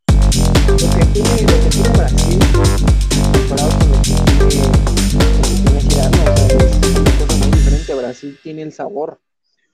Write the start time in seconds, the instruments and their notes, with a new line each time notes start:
0.08 fm bass G1, kick, ride, shaker
0.22 snare, closed hi-hat, shaker
0.32 fm bass F1, open hi-hat, ride, shaker
0.45 closed hi-hat, shaker
0.55 fm bass G1, kick, snare, ride, shaker
0.68 synth pluck G4, closed hi-hat, shaker
0.78 fm bass G1, open hi-hat, ride, shaker
0.92 closed hi-hat, shaker
1.01 kick, ride, shaker
1.15 fm bass G1, open hi-hat, shaker
1.25 snare, open hi-hat, ride, shaker
1.38 fm bass G1, closed hi-hat, shaker
1.48 synth pluck A#4, kick, snare, ride, shaker
1.61 snare, closed hi-hat, shaker
1.71 fm bass G1, snare, open hi-hat, ride, shaker
1.85 synth pluck A#4, closed hi-hat, shaker
1.94 kick, ride, shaker
2.08 fm bass F1, closed hi-hat, shaker
2.18 open hi-hat, ride, shaker
2.31 closed hi-hat, shaker
2.41 kick, snare, ride, shaker
2.54 fm bass G2, synth pluck F4, closed hi-hat, shaker
2.64 kick, open hi-hat, ride, shaker
2.78 fm bass G1, closed hi-hat, shaker
2.87 kick, ride, shaker
3.01 closed hi-hat, shaker
3.11 fm bass G1, snare, open hi-hat, ride, shaker
3.24 closed hi-hat, shaker
3.34 synth pluck G4, kick, snare, ride, shaker
3.47 fm bass G1, closed hi-hat, shaker
3.57 fm bass G1, open hi-hat, ride, shaker
3.71 snare, closed hi-hat, shaker
3.80 fm bass G1, kick, ride, shaker
3.94 snare, closed hi-hat, shaker
4.04 fm bass F1, open hi-hat, ride, shaker
4.17 closed hi-hat, shaker
4.27 fm bass G1, kick, snare, ride, shaker
4.40 synth pluck G4, closed hi-hat, shaker
4.50 fm bass G1, open hi-hat, ride, shaker
4.64 closed hi-hat, shaker
4.74 kick, ride, shaker
4.87 wobble bass G1, open hi-hat, shaker
4.97 snare, open hi-hat, ride, shaker
5.10 fm bass G1, closed hi-hat, shaker
5.20 synth pluck A#4, kick, snare, ride, shaker
5.33 snare, closed hi-hat, shaker
5.43 wobble bass G1, snare, open hi-hat, ride, shaker
5.57 closed hi-hat, shaker
5.67 kick, ride, shaker
5.80 fm bass F1, closed hi-hat, shaker
5.90 open hi-hat, ride, shaker
6.03 closed hi-hat, shaker
6.13 kick, snare, ride, shaker
6.26 wobble bass G2, synth pluck D5, closed hi-hat, shaker
6.36 kick, open hi-hat, ride, shaker
6.50 fm bass G1, synth pluck C5, closed hi-hat, shaker
6.59 wobble bass F1, synth pluck C5, kick, ride, shaker
6.73 closed hi-hat, shaker
6.83 synth pluck G4, snare, open hi-hat, ride, shaker
6.96 synth pluck G4, closed hi-hat, shaker
7.06 kick, snare, ride, shaker
7.20 closed hi-hat, shaker
7.29 wobble bass G1, open hi-hat, ride, shaker
7.43 snare, closed hi-hat, shaker
7.53 fm bass G1, kick, crash